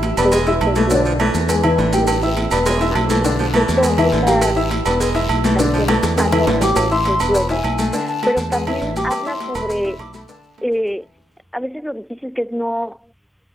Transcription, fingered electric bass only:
0.00 0.12 A1 medium
0.17 0.58 E1 medium
0.61 1.29 B1 medium
1.34 1.75 E2 medium
1.78 2.46 A1 medium
2.52 2.92 E1 medium
2.95 3.63 B1 medium
3.69 4.10 E2 medium
4.12 4.80 A1 loud
4.86 5.27 E1 medium
5.30 5.98 B1 medium
6.03 6.44 E2 medium
6.47 6.73 A1 medium
6.76 7.17 A1 medium
7.21 7.61 E1 medium
7.64 7.90 B1 medium
8.37 8.78 E2 medium
8.82 9.08 A1 medium
9.55 9.96 E1 loud
9.99 10.25 B1 loud
10.72 11.13 E2 loud
11.16 11.42 E2 medium

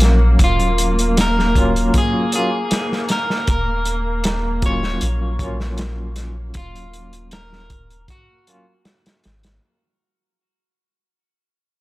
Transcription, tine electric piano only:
0.00 1.50 F#3 medium
0.00 1.51 A#3 medium
0.00 1.52 C#4 medium
0.00 1.52 F5 medium
1.56 2.28 F#3 loud
1.56 2.29 A#3 medium
1.56 2.29 C#4 medium
1.56 2.29 F4 loud
2.33 2.57 F#3 medium
2.33 2.57 A#3 medium
2.33 2.57 C#4 medium
2.33 2.58 F4 loud
4.64 5.36 F#3 medium
4.64 5.36 A#3 medium
4.64 5.37 C#4 medium
4.64 5.37 F4 medium
5.40 7.66 F#3 medium
5.40 7.67 A#3 medium
5.40 7.68 C#4 medium
5.44 7.69 F4 medium
8.47 8.72 F#3 loud
8.47 8.72 A#3 medium
8.47 8.72 C#4 medium
8.47 8.73 F4 loud

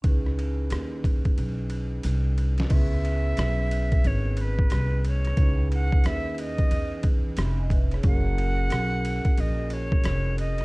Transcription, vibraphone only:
0.02 2.66 C#4 medium
0.02 2.66 D#4 medium
0.02 2.67 E4 medium
0.02 2.67 G#4 soft
0.02 2.68 B4 medium
2.69 5.33 B3 medium
2.69 5.33 C#4 medium
2.69 5.33 E4 medium
2.69 5.34 G#4 medium
2.69 5.34 B4 medium
5.37 8.00 C#4 medium
5.37 8.00 D#4 medium
5.37 8.00 E4 medium
5.37 7.34 G#4 medium
5.37 7.35 B4 medium
7.38 7.58 E5 soft
7.38 7.58 B5 medium
7.59 7.71 D#5 medium
7.59 7.70 G#5 medium
7.71 7.91 B4 medium
7.71 7.91 E5 medium
7.92 8.04 G#4 medium
7.92 8.24 C#5 medium
8.02 10.64 C#4 medium
8.02 10.64 E4 medium
8.02 10.64 F#4 medium
8.02 10.64 G#4 medium
8.02 10.64 A#4 medium

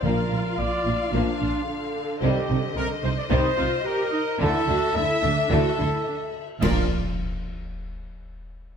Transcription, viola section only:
0.05 1.11 F4 medium
1.13 1.68 D4 medium
1.69 3.28 D3 medium
3.31 3.57 D#4 medium
3.58 3.85 F4 medium
3.85 4.12 G4 medium
4.12 4.20 D#4 medium
4.41 4.67 E4 medium
4.68 4.95 F#4 medium
4.96 5.22 E4 medium
5.22 5.50 D4 medium
5.50 5.78 F#4 medium
5.79 6.07 E4 medium
6.07 6.15 D4 medium
6.63 6.93 F4 medium

